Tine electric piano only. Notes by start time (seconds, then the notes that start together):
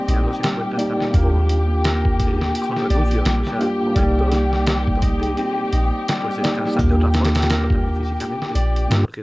Already playing: A#3 D#4 G4 D5
0.77 A#3 D#4 D5
0.81 G4
1.10 A#3 D4
1.16 F4 G4
3.59 A#3 D4 F4
3.63 G4
3.92 A#3 D5
3.98 D#4 G4
6.42 A#3 D#4 D5
6.46 G4
6.75 A#3 D4
6.80 F4 G4
8.88 A#3 D4 F4
8.93 G4